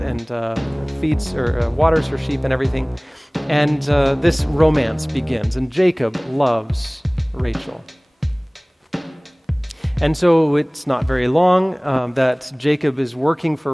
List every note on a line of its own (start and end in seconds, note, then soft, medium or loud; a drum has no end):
0.00 0.16 D2 loud
0.18 closed hi-hat medium
0.56 1.06 C#2 loud
0.56 snare loud
0.56 closed hi-hat medium
0.88 closed hi-hat medium
1.12 1.23 G#1 medium
1.12 kick loud
1.26 1.56 F#1 loud
1.26 closed hi-hat medium
1.47 kick medium
1.47 closed hi-hat soft
1.60 1.91 E1 medium
1.60 kick medium
1.60 closed hi-hat medium
1.82 kick medium
1.96 2.57 C2 loud
1.96 snare loud
1.96 closed hi-hat medium
2.31 closed hi-hat medium
2.65 2.95 B1 loud
2.65 kick loud
2.65 closed hi-hat medium
2.97 closed hi-hat medium
3.35 3.85 C#2 medium
3.35 snare loud
3.35 closed hi-hat medium
3.67 closed hi-hat medium
3.91 4.02 C2 loud
3.91 kick loud
4.05 4.35 C2 loud
4.05 closed hi-hat medium
4.26 kick medium
4.26 closed hi-hat soft
4.39 4.70 D2 medium
4.39 kick medium
4.39 closed hi-hat medium
4.61 kick medium
4.75 5.36 D#2 loud
4.75 snare loud
4.75 closed hi-hat medium
5.09 closed hi-hat medium
5.43 kick loud
5.43 closed hi-hat medium
5.77 closed hi-hat medium
6.14 snare loud
6.14 closed hi-hat medium
6.47 closed hi-hat medium
6.70 kick loud
6.85 closed hi-hat medium
7.05 kick medium
7.05 closed hi-hat soft
7.18 kick medium
7.18 closed hi-hat medium
7.39 kick medium
7.54 snare loud
7.54 closed hi-hat medium
7.88 closed hi-hat medium
8.23 kick loud
8.23 closed hi-hat medium
8.55 closed hi-hat medium
8.93 snare loud
8.93 closed hi-hat medium
9.25 closed hi-hat medium
9.49 kick loud
9.64 closed hi-hat medium
9.84 kick medium
9.84 closed hi-hat soft
9.97 kick medium
9.97 closed hi-hat medium
11.02 kick medium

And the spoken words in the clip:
and um, feeds or uh, waters her sheep and everything. And uh, this romance begins, and Jacob loves Rachel. And so it's not very long um, that Jacob is working for